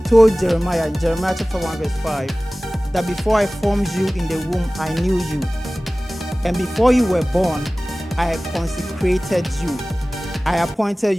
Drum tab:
HH |xooxxxoxxxoxoxox|xxoxxxoxxxoxxxox|xooxxxoxxxoxoxox|xxoxxxoxxxoxxxox|
CP |----x-------x---|----x-------x---|----x-------x---|----x-------x---|
T2 |--oo------------|--oo-----o------|--oo------------|--oo-----o------|
BD |o---o---o---o---|o---o---o---o---|o---o---o---o---|o---o---o---o---|

HH |xooxxxoxxxoxoxox|xxoxxxoxxxoxxxox|
CP |----x-------x---|----x-------x---|
T2 |--oo------------|--oo-----o------|
BD |o---o---o---o---|o---o---o---o---|